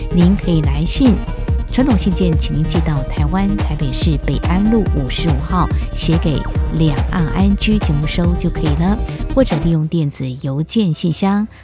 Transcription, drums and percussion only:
0.00 open hi-hat
0.11 closed hi-hat, shaker
0.21 kick, clap, closed hi-hat, shaker
0.32 closed hi-hat
0.42 open hi-hat, shaker
0.53 closed hi-hat, shaker
0.64 kick, closed hi-hat, shaker
0.74 closed hi-hat
0.85 open hi-hat, shaker
0.95 closed hi-hat, shaker
1.06 kick, clap, closed hi-hat, shaker
1.16 closed hi-hat
1.27 open hi-hat, shaker
1.37 closed hi-hat, shaker
1.48 kick, closed hi-hat, shaker
1.59 closed hi-hat
1.69 open hi-hat, shaker
1.80 closed hi-hat, shaker
1.90 kick, clap, closed hi-hat, shaker
2.01 closed hi-hat
2.11 open hi-hat, shaker
2.21 closed hi-hat, shaker
2.33 kick, closed hi-hat, shaker
2.43 closed hi-hat
2.54 open hi-hat, shaker
2.64 closed hi-hat, shaker
2.75 kick, clap, closed hi-hat, shaker
2.85 closed hi-hat
2.96 open hi-hat, shaker
3.06 closed hi-hat, shaker
3.16 kick, closed hi-hat, shaker
3.28 closed hi-hat
3.38 open hi-hat, shaker
3.49 closed hi-hat, shaker
3.59 kick, clap, closed hi-hat, shaker
3.70 closed hi-hat
3.80 open hi-hat, shaker
3.90 closed hi-hat, shaker
4.02 kick, closed hi-hat, shaker
4.12 closed hi-hat
4.23 open hi-hat, shaker
4.33 closed hi-hat, shaker
4.44 kick, clap, closed hi-hat, shaker
4.54 closed hi-hat
4.65 open hi-hat, shaker
4.75 closed hi-hat, shaker
4.86 kick, closed hi-hat, shaker
4.97 closed hi-hat
5.07 open hi-hat, shaker
5.18 closed hi-hat, shaker
5.28 kick, clap, closed hi-hat, shaker
5.39 closed hi-hat
5.49 open hi-hat, shaker
5.60 closed hi-hat, shaker
5.70 kick, closed hi-hat, shaker
5.81 closed hi-hat
5.92 open hi-hat, shaker
6.02 closed hi-hat, shaker
6.13 kick, clap, closed hi-hat, shaker
6.23 closed hi-hat
6.33 open hi-hat, shaker
6.45 closed hi-hat, shaker
6.55 kick, closed hi-hat, shaker
6.66 closed hi-hat
6.76 open hi-hat, shaker
6.87 closed hi-hat, shaker
6.97 kick, clap, closed hi-hat, shaker
7.08 closed hi-hat
7.18 open hi-hat, shaker
7.29 closed hi-hat, shaker
7.40 kick, closed hi-hat, shaker
7.50 closed hi-hat
7.61 open hi-hat, shaker
7.71 closed hi-hat, shaker
7.82 kick, clap, closed hi-hat, shaker
7.92 closed hi-hat
8.03 open hi-hat, shaker
8.14 closed hi-hat, shaker
8.24 kick, closed hi-hat, shaker
8.35 closed hi-hat
8.45 open hi-hat, shaker
8.56 closed hi-hat, shaker
8.66 kick, clap, closed hi-hat, shaker
8.77 closed hi-hat
8.87 open hi-hat, shaker
8.98 closed hi-hat, shaker
9.09 closed hi-hat, shaker
9.19 closed hi-hat
9.29 open hi-hat, shaker
9.40 closed hi-hat, shaker
9.51 clap, closed hi-hat, shaker
9.61 closed hi-hat

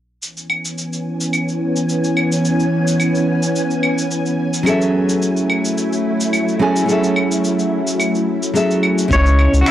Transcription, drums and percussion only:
0.22 shaker
0.37 shaker
0.50 claves
0.65 shaker
0.78 shaker
0.93 shaker
1.20 shaker
1.33 claves, shaker
1.48 shaker
1.76 shaker
1.89 shaker
2.04 shaker
2.17 claves
2.32 shaker
2.45 shaker
2.60 shaker
2.87 shaker
3.00 claves, shaker
3.15 shaker
3.43 shaker
3.56 shaker
3.71 shaker
3.83 claves
3.98 shaker
4.11 shaker
4.26 shaker
4.54 shaker
4.66 claves, shaker
4.81 shaker
5.09 shaker
5.22 shaker
5.37 shaker
5.50 claves
5.65 shaker
5.78 shaker
5.93 shaker
6.20 shaker
6.33 claves, shaker
6.48 shaker
6.76 shaker
6.89 shaker
7.04 shaker
7.16 claves
7.31 shaker
7.44 shaker
7.59 shaker
7.87 shaker
8.00 claves, shaker
8.15 shaker
8.43 shaker
8.56 shaker
8.71 shaker
8.83 claves
8.98 shaker
9.11 kick, shaker
9.26 shaker
9.39 claves
9.54 shaker
9.66 finger snap, shaker

